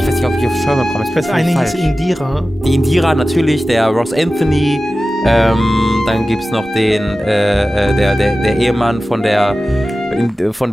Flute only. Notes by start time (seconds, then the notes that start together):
Already playing: G5
0.38 G#5
1.22 F5
4.29 G5
4.62 G#5
4.95 A#5
5.60 C6
6.11 G#5
6.44 G5
6.91 D#5
7.23 F5
7.56 G5
9.19 F5
9.52 D#5
9.84 F5
10.17 G5